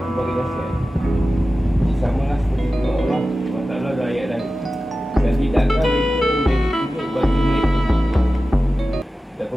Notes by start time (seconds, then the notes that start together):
Already playing: F#2 A3 B3 C#4 E4 B4
0.01 E3
1.00 G#1 F#3 B3 C#4
1.05 E4 G#4
2.58 D#4 B4
2.73 F#4 D#5
2.84 E4 C#5
2.98 D#4 B4
3.07 F#3 B3 C#4
3.12 D#4 A4
4.39 D#5
4.65 F#5
4.91 A5
5.14 F#1 A3 B3 C#4
5.19 E4 G#4
5.56 F#1
5.69 A4
5.82 A1 B4
6.08 B1
6.21 A4
6.46 A1 F#4
6.73 E4
6.99 E4
7.21 F#1 A3 B3 C#4
7.25 E4 A4
7.63 F#1
7.89 A1
8.15 B1
8.52 F#1
8.79 E4 C#5
8.93 F#4 D#5